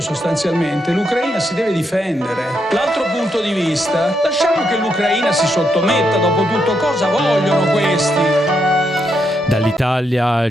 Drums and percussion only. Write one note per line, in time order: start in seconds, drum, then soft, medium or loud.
4.58 high woodblock medium
5.23 low woodblock soft
5.89 high woodblock medium
6.55 low woodblock soft
7.19 high woodblock medium
7.84 low woodblock soft
8.49 high woodblock medium
9.15 low woodblock soft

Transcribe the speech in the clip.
sostanzialmente, l'Ucraina si deve difendere. L'altro punto di vista, lasciamo che l'Ucraina si sottometta, dopo tutto cosa vogliono questi? Dall'Italia